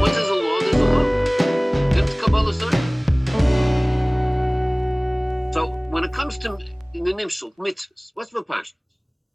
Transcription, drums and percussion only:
0.06 snare, hi-hat pedal, ride
0.60 snare, ride
0.73 ride
1.26 ride
1.39 snare, hi-hat pedal, ride
1.73 snare
1.91 kick, snare, ride
2.07 ride
2.27 kick
2.60 ride
2.72 snare, hi-hat pedal, ride
3.08 kick
3.27 snare, ride
3.39 kick, crash

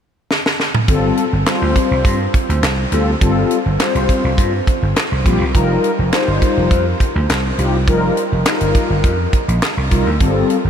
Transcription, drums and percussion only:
0.31 snare
0.46 snare
0.60 snare
0.75 mid tom
0.88 kick, closed hi-hat
1.17 closed hi-hat
1.46 snare, clap, closed hi-hat
1.76 kick, closed hi-hat
2.05 kick, closed hi-hat
2.34 kick, closed hi-hat
2.50 closed hi-hat
2.63 snare, clap, closed hi-hat
2.92 closed hi-hat
3.21 kick, closed hi-hat
3.51 closed hi-hat
3.80 snare, clap, closed hi-hat
3.95 closed hi-hat
4.09 kick, closed hi-hat
4.38 kick, closed hi-hat
4.67 kick, closed hi-hat
4.96 snare, clap, closed hi-hat
5.26 kick, closed hi-hat
5.55 kick, closed hi-hat
5.84 closed hi-hat
6.12 snare, clap, closed hi-hat
6.42 kick, closed hi-hat
6.71 kick, closed hi-hat
7.00 kick, closed hi-hat
7.29 snare, clap, closed hi-hat
7.59 closed hi-hat
7.88 kick, closed hi-hat
8.17 closed hi-hat
8.45 snare, clap, closed hi-hat
8.60 closed hi-hat
8.75 kick, closed hi-hat
9.04 kick, closed hi-hat
9.33 kick, closed hi-hat
9.49 closed hi-hat
9.62 snare, clap, closed hi-hat
9.91 kick, closed hi-hat
10.20 kick, closed hi-hat
10.50 closed hi-hat

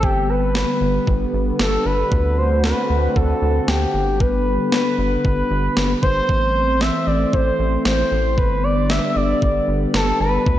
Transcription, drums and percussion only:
0.03 kick
0.55 snare
1.07 kick
1.59 snare
2.12 kick
2.64 snare
3.16 kick
3.68 snare
4.20 kick
4.72 snare
5.25 kick
5.77 snare
6.03 kick
6.29 kick
6.81 snare
7.33 kick
7.85 snare
8.38 kick
8.90 snare
9.42 kick
9.94 snare
10.46 kick

